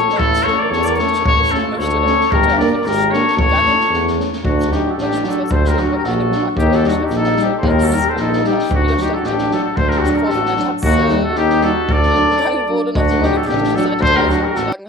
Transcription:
Already playing: flugelhorn A4, trumpet C#5
0.09 snare
0.17 tuba A1, flugelhorn E4, trumpet A4, kick
0.36 snare
0.43 trombone A3, french horn C#4, flugelhorn A4, trumpet C#5, snare
0.59 flugelhorn A#4, trumpet D5
0.70 tuba E2, flugelhorn A4, trumpet C#5, snare
0.84 trumpet D5
0.89 flugelhorn A#4
0.96 trombone A3, french horn C#4, flugelhorn A4, trumpet C#5, snare
1.14 snare
1.24 tuba A1, flugelhorn A4, trumpet C#5, kick
1.42 snare
1.51 trombone A3, french horn C#4, trumpet A4, snare
1.57 flugelhorn F4
1.68 trumpet A4
1.72 flugelhorn F4
1.78 tuba D2, trumpet C#5, snare
1.83 flugelhorn A4
2.04 trombone A3, french horn C#4, snare
2.21 snare
2.31 tuba G1, flugelhorn G4, trumpet A#4, kick
2.48 snare
2.57 trombone A#3, french horn D4, trumpet D5, snare
2.62 flugelhorn A#4
2.72 trumpet D5
2.77 flugelhorn A#4
2.84 tuba G#1, trumpet A#4, snare
2.88 flugelhorn G4
3.11 trombone A#3, french horn D4, trumpet C#5, snare
3.15 flugelhorn A4
3.28 snare
3.37 tuba A1, trumpet C#5, kick
3.45 flugelhorn A4
3.54 snare
3.65 trombone A3, french horn C#4, snare
3.80 snare
3.90 tuba E2, snare
4.07 snare
4.17 trombone A3, french horn C#4, snare
4.33 snare
4.44 tuba D2, flugelhorn D4, trumpet F#4, kick
4.60 snare
4.70 trombone F#3, french horn D4, flugelhorn D#4, trumpet G4, snare
4.87 flugelhorn F#4, trumpet A4
4.97 tuba A1, flugelhorn D4, snare
5.01 trumpet G4
5.12 snare
5.23 trombone F#3, french horn D4, flugelhorn F#4, snare
5.29 trumpet A4
5.42 flugelhorn F#4, trumpet A4
5.50 tuba D2, flugelhorn A4, trumpet C5, kick
5.65 flugelhorn G4, trumpet A#4, snare
5.75 trombone F#3, flugelhorn D4, trumpet F#4, snare
5.79 french horn D4
5.94 flugelhorn G4, trumpet A#4
6.04 tuba A#1, flugelhorn F#4, trumpet A4, snare
6.28 trombone F#3
6.32 french horn D4, snare
6.56 tuba D#2, trumpet G4, kick
6.61 flugelhorn D#4
6.72 flugelhorn F#4, trumpet A4, snare
6.82 trombone G3, french horn D#4, snare
6.87 flugelhorn D4, trumpet F#4
7.00 flugelhorn D#4
7.04 trumpet G4
7.09 tuba A#1, snare
7.14 flugelhorn D#4, trumpet A4
7.24 snare
7.36 trombone G3, french horn D#4, flugelhorn D#4, snare
7.43 trumpet G4
7.55 flugelhorn A4, trumpet C5
7.62 tuba D#2, flugelhorn G4, kick
7.67 trumpet A#4
7.78 flugelhorn F#4, snare
7.84 trumpet A4
7.88 trombone G3, french horn D#4, snare
7.93 flugelhorn G4, trumpet A#4
8.09 flugelhorn A4, trumpet C5
8.16 tuba A#1, flugelhorn D#4, snare
8.21 trumpet A4
8.33 snare
8.42 trombone G3, french horn D#4, snare
8.46 flugelhorn D#4, trumpet G4
8.59 snare
8.69 tuba D2, kick
8.74 flugelhorn D4, trumpet F#4
8.87 snare
8.97 trombone F#3, french horn D4, snare
9.01 flugelhorn D#4, trumpet G4
9.14 flugelhorn F#4, trumpet A4
9.23 tuba A1, trumpet G4, snare
9.30 flugelhorn D4
9.38 snare
9.50 trombone F#3, french horn D4, trumpet A4, snare
9.57 flugelhorn F#4
9.64 trumpet A4
9.72 flugelhorn F#4, trumpet C5
9.77 tuba D2, kick
9.81 flugelhorn A4
9.89 trumpet A#4, snare
9.97 trumpet F#4, flugelhorn G4
10.04 trombone F#3, french horn D4, snare
10.11 flugelhorn D4
10.15 trumpet A#4
10.25 tuba A1, flugelhorn G4, trumpet A4
10.30 snare
10.35 flugelhorn F#4
10.46 snare
10.56 trombone F#3, french horn D4, snare
10.82 tuba D#2, trumpet F#4, kick
10.89 flugelhorn D#4
10.96 snare
11.08 trombone G3, french horn D#4, snare
11.23 trumpet A4
11.29 flugelhorn F#4
11.35 tuba D#2, flugelhorn D#4, trumpet G4, snare
11.50 snare
11.61 trombone G3, french horn D#4, flugelhorn F#4, trumpet A4, snare
11.89 tuba D2, flugelhorn A4, trumpet D5, kick
12.03 snare
12.15 trombone F#3, french horn D4, snare
12.30 snare
12.68 trombone F#3, french horn D4
12.94 tuba D2, flugelhorn D4, trumpet F#4, kick
13.10 snare
13.19 trombone F#3, french horn D4, flugelhorn D#4, snare
13.24 trumpet G4
13.35 flugelhorn F#4, trumpet A4
13.44 flugelhorn D4, trumpet G4
13.48 tuba A1, snare
13.63 snare
13.74 trombone F#3, french horn D4, flugelhorn F#4, trumpet A4, snare
13.87 flugelhorn F#4, trumpet A4
14.00 tuba D2, flugelhorn A4, trumpet C5, kick
14.16 flugelhorn G4, trumpet A#4, snare
14.28 trombone F#3, flugelhorn D4, french horn D4, trumpet F#4, snare
14.41 flugelhorn G4, trumpet A#4
14.52 tuba A1, flugelhorn F#4, snare
14.56 trumpet A4

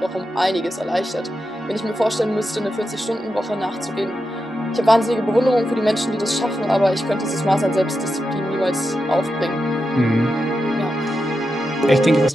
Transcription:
Already playing: ambient pad D#3 A#3 C#4 F4 F#4
4.58 ambient pad G#4
11.42 ambient pad D#3
11.83 kalimba G#4
11.89 kalimba C5
11.93 ambient pad A#3

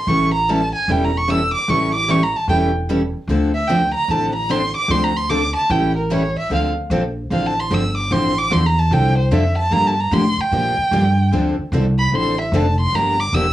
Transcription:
0.07 upright bass A1, steel-string acoustic guitar E3 G3 C#4 E4 A4, violin C#6
0.34 violin A#5
0.49 steel-string acoustic guitar E3 G3 C#4 E4 A4, violin A5
0.75 violin G#5
0.88 upright bass E1, steel-string acoustic guitar E3 G3 C#4 E4 A4, violin G5
1.05 violin A#5
1.18 violin C#6
1.28 steel-string acoustic guitar E3 G3 C#4 E4 A4, violin E6
1.55 violin D6
1.68 upright bass A1, steel-string acoustic guitar E3 G3 C#4 E4 A4, violin C#6
1.95 violin D6
2.09 steel-string acoustic guitar E3 G3 C#4 E4 A4, violin C#6
2.23 violin A#5
2.36 violin A5
2.48 upright bass E1, steel-string acoustic guitar E3 G3 C#4 E4 A4, violin G5
2.89 steel-string acoustic guitar E3 G3 C#4 E4 A4
3.27 upright bass D2, steel-string acoustic guitar D3 F3 C4 D4 A4
3.55 violin E5
3.68 steel-string acoustic guitar D3 F3 C4 D4 A4, violin G5
3.94 violin A#5
4.08 upright bass A1, steel-string acoustic guitar D3 F3 C4 D4 A4, violin A5
4.36 violin A#5
4.50 steel-string acoustic guitar D3 F3 C4 D4 A4, violin C6
4.77 violin D6
4.88 upright bass D2, steel-string acoustic guitar D3 F3 C4 D4 A4, violin C6
5.04 violin A#5
5.17 violin C6
5.30 steel-string acoustic guitar D3 F3 C4 D4 A4, violin D6
5.57 violin A5
5.70 upright bass A1, steel-string acoustic guitar E3 G3 C#4 E4 A4, violin G5
5.97 violin A#4
6.10 steel-string acoustic guitar E3 G3 C#4 E4 A4, violin C#5
6.39 violin E5
6.49 upright bass D2, steel-string acoustic guitar D3 F3 C4 D4 A4, violin F5
6.90 upright bass A#1, steel-string acoustic guitar D3 F3 C4 D4 A4
7.30 upright bass A1, steel-string acoustic guitar D3 F3 C4 D4 A4, violin F5
7.47 violin A5
7.60 violin C6
7.71 upright bass G1, steel-string acoustic guitar D3 F3 C4 D4 A4, violin E6
7.98 violin D6
8.11 upright bass A1, steel-string acoustic guitar D3 F3 C4 D4 A4, violin C6
8.38 violin D6
8.51 upright bass E2, steel-string acoustic guitar D3 F3 C4 D4 A4, violin C6
8.66 violin A#5
8.79 violin A5
8.91 upright bass C2, steel-string acoustic guitar D3 F3 C4 D4 A4, violin G5
9.18 violin C5
9.31 upright bass F2, steel-string acoustic guitar D3 F3 C4 D4 A4, violin E5
9.58 violin A5
9.71 upright bass G2, steel-string acoustic guitar D3 F3 A#3 D4 G4, violin A#5
9.87 violin A5
10.01 violin A#5
10.11 upright bass A2, steel-string acoustic guitar D3 F3 A#3 D4 G4, violin C6
10.37 violin G5, muted upright bass stroke
10.52 upright bass A#2, steel-string acoustic guitar D3 F3 A#3 D4 G4
10.77 muted upright bass stroke
10.91 upright bass G2, steel-string acoustic guitar D3 F3 A#3 D4 G4
11.32 upright bass D2, steel-string acoustic guitar D3 F3 C4 D4 A4
11.58 muted upright bass stroke
11.72 upright bass C2, steel-string acoustic guitar D3 F3 C4 D4 A4
11.99 violin B5
12.12 upright bass A1, steel-string acoustic guitar D3 F3 C4 D4 A4, violin C6
12.41 violin E5
12.52 upright bass F1, steel-string acoustic guitar D3 F3 C4 D4 A4
12.56 violin A5
12.81 violin C6
12.92 upright bass G1, steel-string acoustic guitar D3 F3 A#3 D4 G4, violin A#5
13.20 violin D6
13.33 upright bass E1, steel-string acoustic guitar D3 F3 A#3 D4 G4, violin E6

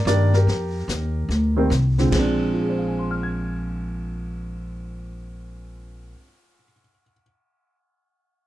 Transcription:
0.05 upright bass G2, grand piano D#3 G3 A#3 D4 A#4 D5, snare, hi-hat pedal
0.34 grand piano G4 A#4, snare
0.47 upright bass F2, brush sweep, snare
0.88 upright bass D#2, snare, hi-hat pedal
1.29 upright bass D2, brush sweep, snare
1.57 grand piano D#3 G3 A#3 C4
1.70 upright bass C2, snare, hi-hat pedal
1.98 grand piano D3 F3 G#3 C4, snare
2.07 grand piano A#2 G#3
2.12 upright bass A#1, grand piano C4, kick, snare, ride bell
2.19 grand piano D4
2.54 grand piano F4
2.61 grand piano G#4
2.69 grand piano C5
2.79 grand piano F5
2.88 grand piano G#5
2.99 grand piano C6
3.11 grand piano F6
3.23 grand piano G#6

